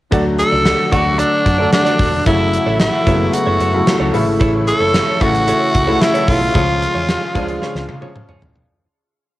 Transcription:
0.11 picked electric bass D2, grand piano D3 F#3 A3 F#4, clean electric guitar F#4 A4 D5, analog synth pad A4 D5 F#5 D6, kick, closed hi-hat
0.25 muted clean electric guitar stroke
0.39 tenor saxophone A4, muted clean electric guitar stroke, closed hi-hat
0.52 picked electric bass C#2, clean electric guitar F#4 A4 D5
0.65 muted clean electric guitar stroke, snare, closed hi-hat
0.79 muted clean electric guitar stroke
0.91 picked electric bass D2, grand piano D3 F#3 A3 F#4, clean electric guitar F#4 A4 D5, tenor saxophone F#4, kick, closed hi-hat
1.06 muted clean electric guitar stroke
1.18 tenor saxophone D4, clean electric guitar F#4 A4 D5, closed hi-hat
1.45 picked electric bass F#2, muted clean electric guitar stroke, kick, closed hi-hat
1.59 grand piano D3 F#3 A3 A4, clean electric guitar F#4 A4 D5
1.73 tenor saxophone D4, muted clean electric guitar stroke, snare, closed hi-hat
1.85 clean electric guitar F#4 A4 D5, closed hi-hat
1.99 picked electric bass E1, clean electric guitar F#4 A4 D5, kick, open hi-hat
2.13 muted clean electric guitar stroke
2.26 picked electric bass F#1, grand piano C#3 F#3 A3 E4, clean electric guitar E4 A4 C#5, tenor saxophone E4, analog synth pad E5 C#6, kick, closed hi-hat
2.40 muted clean electric guitar stroke
2.53 muted clean electric guitar stroke, closed hi-hat
2.66 picked electric bass A1, clean electric guitar E4 A4 C#5
2.80 tenor saxophone E4, muted clean electric guitar stroke, snare, closed hi-hat
2.93 muted clean electric guitar stroke
3.06 picked electric bass F#1, grand piano C#3 F#3 G#3 B3, clean electric guitar E4 A4 C#5, kick, closed hi-hat
3.14 grand piano A3
3.20 muted clean electric guitar stroke
3.33 tenor saxophone F#4, muted clean electric guitar stroke, closed hi-hat
3.47 picked electric bass F#1, clean electric guitar E4 A4 C#5
3.60 picked electric bass F#2, clean electric guitar E4 A4 C#5, closed hi-hat
3.73 grand piano C#3 F#3 A3 E4
3.87 muted clean electric guitar stroke, snare, closed hi-hat
4.00 picked electric bass C#2, clean electric guitar E4 A4 C#5
4.13 picked electric bass A1, grand piano C#3 E3 A3 E4, clean electric guitar E4 A4 C#5, analog synth pad C#5, open hi-hat
4.26 picked electric bass G#1, muted clean electric guitar stroke
4.40 picked electric bass A1, clean electric guitar E4 A4 C#5, kick, closed hi-hat
4.53 muted clean electric guitar stroke
4.67 tenor saxophone A4, muted clean electric guitar stroke, closed hi-hat
4.80 picked electric bass F#1, clean electric guitar E4 A4 C#5
4.94 muted clean electric guitar stroke, snare, closed hi-hat
5.08 muted clean electric guitar stroke
5.21 picked electric bass A1, grand piano C#3 E3 A3 F#4, clean electric guitar E4 A4 C#5, tenor saxophone F#4, kick, closed hi-hat
5.34 muted clean electric guitar stroke, closed hi-hat
5.47 clean electric guitar E4 A4 C#5, closed hi-hat
5.61 muted clean electric guitar stroke
5.74 picked electric bass C#2, muted clean electric guitar stroke, kick, closed hi-hat
5.87 grand piano C#3 E3 A3 E4, clean electric guitar E4 A4 C#5
6.01 tenor saxophone E4, snare, closed hi-hat
6.14 clean electric guitar E4 A4 C#5, closed hi-hat
6.28 picked electric bass B1, clean electric guitar E4 A4 C#5, tenor saxophone F4, kick, open hi-hat
6.41 muted clean electric guitar stroke
6.54 picked electric bass C#2, grand piano C#3 F3 G#3 F4, clean electric guitar F4 G#4 C#5, analog synth pad G#4 F5, kick, closed hi-hat
6.68 muted clean electric guitar stroke
6.81 muted clean electric guitar stroke, closed hi-hat
6.95 picked electric bass E2, clean electric guitar F4 G#4 C#5
7.08 muted clean electric guitar stroke, snare, closed hi-hat
7.21 muted clean electric guitar stroke
7.35 picked electric bass C#2, grand piano C#3 F3 G#3 D4, clean electric guitar F4 G#4 C#5, kick, closed hi-hat
7.42 grand piano F4
7.49 muted clean electric guitar stroke, closed hi-hat
7.62 clean electric guitar F4 G#4 C#5, snare
7.75 picked electric bass C#2, muted clean electric guitar stroke, snare
7.89 picked electric bass C#3, muted clean electric guitar stroke, high tom
8.01 grand piano C#3 F3 G#3 C#4, clean electric guitar F4 G#4 C#5, high tom
8.16 muted clean electric guitar stroke, mid tom
8.29 picked electric bass G#2, clean electric guitar F4 G#4 C#5, mid tom
8.42 picked electric bass A1, muted clean electric guitar stroke, floor tom
8.56 picked electric bass B1, muted clean electric guitar stroke, floor tom

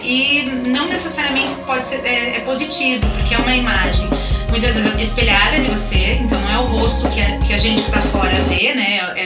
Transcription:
0.01 closed hi-hat
0.09 string section F#3 D#4 F4 C#5, open hi-hat, shaker
0.19 closed hi-hat
0.28 open hi-hat, shaker
0.37 closed hi-hat
0.46 open hi-hat, shaker
0.64 open hi-hat, shaker
0.74 snare, closed hi-hat
0.82 open hi-hat, shaker
0.92 snare
1.01 open hi-hat, shaker
1.10 closed hi-hat
1.19 open hi-hat, shaker
1.29 snare
1.37 snare, open hi-hat, shaker
1.42 snare, shaker
1.47 snare, shaker
1.51 snare, shaker
2.29 swell
3.02 808-style bass F1, string section G#3 F4 G4 D#5, kick, open hi-hat, crash
3.11 closed hi-hat
3.20 kick, open hi-hat
3.39 snare, open hi-hat
3.56 808-style bass D#1, open hi-hat
3.67 closed hi-hat
3.75 808-style bass G1, open hi-hat
3.84 snare
3.93 kick, open hi-hat
4.12 snare, open hi-hat
4.30 808-style bass F1, string section G#3 F4 G4 D#5, kick, open hi-hat
4.49 string section G#3 F4 G4 D#5, kick, open hi-hat
4.66 kick, open hi-hat
4.75 snare
4.85 snare, open hi-hat
4.94 kick
5.03 808-style bass D#1, open hi-hat
5.12 closed hi-hat
5.21 808-style bass F1, kick, open hi-hat
5.31 snare
5.40 string section G#3 F4 G4 D#5, open hi-hat
5.49 string section G#3 F4 G4 D#5, closed hi-hat
5.58 snare, open hi-hat
5.68 snare, open hi-hat
5.76 808-style bass D#1, open hi-hat
5.94 808-style bass A#1, string section C#4 A#4 C5 G#5, kick, open hi-hat
6.04 closed hi-hat
6.13 kick, open hi-hat
6.31 snare, open hi-hat
6.49 808-style bass G#1, open hi-hat
6.60 closed hi-hat
6.68 808-style bass C2, open hi-hat
6.77 snare
6.85 kick, open hi-hat
7.04 snare, open hi-hat
7.22 808-style bass A#1, string section C#4 A#4 C5 G#5, kick, open hi-hat
7.41 string section C#4 A#4 C5 G#5, kick, open hi-hat
7.59 kick, open hi-hat
7.69 snare
7.77 snare, open hi-hat
7.88 kick
7.96 808-style bass G#1, snare, open hi-hat
8.05 snare, open hi-hat
8.14 808-style bass A#1, snare, open hi-hat
8.23 snare, open hi-hat
8.31 808-style bass D#2, snare, open hi-hat
8.37 snare, open hi-hat
8.42 snare, open hi-hat
8.46 snare, open hi-hat
8.50 snare, open hi-hat

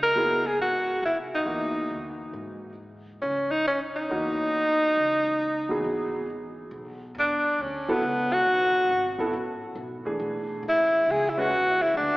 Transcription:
Already playing: upright bass C#2
0.03 tenor saxophone A#4
0.16 grand piano F#3 B3 E4 G#4
0.46 tenor saxophone G#4
0.59 upright bass G#2, tenor saxophone F#4
1.02 upright bass C2, tenor saxophone E4
1.34 tenor saxophone D#4
1.45 upright bass E2, grand piano E3 A#3 D#4 F#4
1.91 upright bass D2
2.33 upright bass G#2
3.22 upright bass C#2, tenor saxophone C#4
3.51 tenor saxophone D#4
3.67 tenor saxophone C#4
3.96 tenor saxophone D#4
4.09 upright bass E2, grand piano E3 A#3 D#4 F#4
4.97 upright bass C#2
5.69 grand piano E3 F#3 B3 G#4
5.84 upright bass G#1
6.71 upright bass B1
7.15 upright bass E2
7.19 tenor saxophone D4
7.44 muted upright bass stroke
7.58 upright bass D2, tenor saxophone C#4
7.88 grand piano F#3 B3 E4 A4, tenor saxophone B3
8.02 upright bass C#2
8.33 tenor saxophone F#4
8.46 upright bass B1
8.89 upright bass G#1
9.18 grand piano F#3 B3 E4 A4
9.33 upright bass A1
9.75 upright bass B1
10.05 grand piano E3 A3 D4 G#4, muted upright bass stroke
10.19 upright bass B1
10.63 upright bass A1
10.69 tenor saxophone E4
11.06 upright bass C#2
11.11 tenor saxophone G#4
11.29 tenor saxophone E4
11.37 grand piano G#3 C#4 F#4 B4, tenor saxophone F#4
11.50 upright bass E2
11.80 tenor saxophone E4, muted upright bass stroke
11.94 upright bass D2, tenor saxophone D4

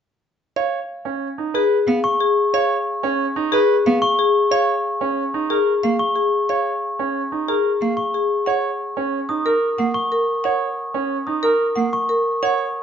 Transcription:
0.56 grand piano C#5, marimba F5
1.05 grand piano C#4
1.38 grand piano D#4
1.54 marimba G#4, grand piano B4
1.87 cello B3, marimba F5
2.04 glockenspiel C#6
2.21 marimba G#4
2.54 grand piano C#5, marimba F5
3.03 grand piano C#4
3.36 grand piano D#4
3.52 marimba G#4, grand piano B4
3.86 cello B3, marimba F5
4.02 glockenspiel C#6
4.19 marimba G#4
4.51 grand piano C#5, marimba F5
5.01 grand piano C#4
5.34 grand piano D#4
5.50 marimba G#4, grand piano A#4
5.83 cello A#3, marimba F5
5.99 glockenspiel C#6
6.15 marimba G#4
6.49 grand piano C#5, marimba F5
6.99 grand piano C#4
7.32 grand piano D#4
7.48 marimba G#4, grand piano A#4
7.81 cello A#3, marimba F5
7.97 glockenspiel C#6
8.14 marimba G#4
8.46 grand piano C#5, marimba F#5
8.97 grand piano C#4
9.29 grand piano D#4, glockenspiel D#6
9.45 grand piano A#4, marimba A#4
9.78 cello A#3, marimba F#5
9.94 glockenspiel C#6
10.12 marimba A#4
10.44 grand piano C#5, marimba F#5
10.94 grand piano C#4
11.27 grand piano D#4, glockenspiel D#6
11.43 marimba A#4, grand piano A#4
11.76 cello A#3, marimba F#5
11.93 glockenspiel C#6
12.09 marimba A#4
12.43 grand piano C#5, marimba F#5

